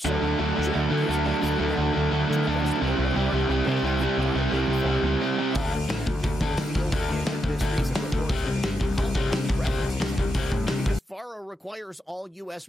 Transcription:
<<
  \new Staff \with { instrumentName = "Overdriven electric guitar" } { \time 4/4 \key d \mixolydian \tempo 4 = 175 <d fis a d' fis'>8 <d fis a d' fis'>8 <d fis a d' fis'>8 <d fis a d' fis'>8 <d fis a d' fis'>8 <d fis a d' fis'>8 <d fis a d' fis'>8 <d fis a d' fis'>8 | <d fis a d' fis'>8 <d fis a d' fis'>8 <d fis a d' fis'>8 <d fis a d' fis'>8 <d fis a d' fis'>8 <d fis a d' fis'>8 <d fis a d' fis'>8 <d fis a d' fis'>8 | <c g c' e' g'>8 <c g c' e' g'>8 <c g c' e' g'>8 <c g c' e' g'>8 <c g c' e' g'>8 <c g c' e' g'>8 <c g c' e' g'>8 <c g c' e' g'>8 | <c g c' e' g'>8 <c g c' e' g'>8 <c g c' e' g'>8 <c g c' e' g'>8 <c g c' e' g'>8 <c g c' e' g'>8 <c g c' e' g'>8 <c g c' e' g'>8 |
r1 | r1 | r1 | r1 | }
  \new Staff \with { instrumentName = "Overdriven electric guitar" } { \clef bass \time 4/4 \key d \mixolydian <d a d'>8 <d a d'>8 <d a d'>8 <d a d'>8 <d a d'>8 <d a d'>8 <d a d'>8 <d a d'>8 | <d a d'>8 <d a d'>8 <d a d'>8 <d a d'>8 <d a d'>8 <d a d'>8 <d a d'>8 <d a d'>8 | <c g c'>8 <c g c'>8 <c g c'>8 <c g c'>8 <c g c'>8 <c g c'>8 <c g c'>8 <c g c'>8 | <c g c'>8 <c g c'>8 <c g c'>8 <c g c'>8 <c g c'>8 <c g c'>8 <c g c'>8 <c g c'>8 |
<d a d'>8 <d a>8 <d a>8 <d a>8 <d a>8 <d a d'>8 <d a>8 <d a>8 | <d a d'>8 <d a>8 <d a>8 <d a>8 <d a d'>8 <d a>8 <d a>8 <d a>8 | <c g c'>8 <c g>8 <c g>8 <c g>8 <c g>8 <c g c'>8 <c g>8 <c g>8 | <c g c'>8 <c g>8 <c g>8 <c g>8 <c g c'>8 <c g>8 <c g>8 <c g>8 | }
  \new Staff \with { instrumentName = "Picked electric bass" } { \clef bass \time 4/4 \key d \mixolydian d,8 d,8 d,8 d,8 d,8 d8 d,4 | d,8 d,8 d,8 d,8 d,8 d8 d,4 | c,8 c,8 c,8 c,8 c,8 c8 c,4 | c,8 c,8 c,8 c,8 c,8 cis,8 r4 |
d,8 d,8 a,,8 d,8 d,8 d,8 d8 d,8 | d,8 d,8 d,8 d,8 d,8 c8 d8 d,8 | c,8 c,8 g,,8 c,8 c,8 c,8 c8 c,8 | c,8 c,8 c,8 c,8 c,8 a,8 c8 gis,,8 | }
  \new DrumStaff \with { instrumentName = "Drums" } \drummode { \time 4/4 r4 r4 r4 r4 | r4 r4 r4 r4 | r4 r4 r4 r4 | r4 r4 r4 r4 |
<hho bd>4 <hho sn>8 bd8 <hho bd>8 bd8 <hho sn>8 bd8 | <hho bd>4 <hho sn>8 bd8 <hho bd>8 bd8 <hho sn>8 bd8 | <hho bd>4 <hho sn>8 bd8 <hho bd>8 bd8 <hho sn>8 bd8 | <hho bd>4 <hho sn>8 bd8 <hho bd>8 bd8 <hho sn>8 bd8 | }
>>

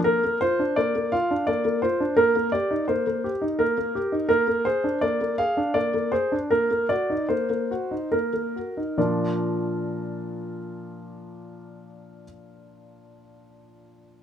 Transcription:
\new Staff \with { instrumentName = "Grand piano" } { \time 3/4 \key bes \major \tempo 4 = 78 << { bes'8 c''8 d''8 f''8 d''8 c''8 | bes'8 d''8 c''4 bes'4 | bes'8 c''8 d''8 f''8 d''8 c''8 | bes'8 d''8 c''4 bes'4 |
<bes, f d' f' bes' d''>2.~ | <bes, f d' f' bes' d''>2. | } \\ { bes16 bes16 f'16 d'16 bes16 bes16 f'16 d'16 bes16 bes16 f'16 d'16 | bes16 bes16 g'16 ees'16 bes16 bes16 g'16 ees'16 bes16 bes16 g'16 ees'16 | bes16 bes16 aes'16 d'16 bes16 bes16 aes'16 d'16 bes16 bes16 aes'16 d'16 | bes16 bes16 ges'16 ees'16 bes16 bes16 ges'16 ees'16 bes16 bes16 ges'16 ees'16 |
r2. | r2. | } >> }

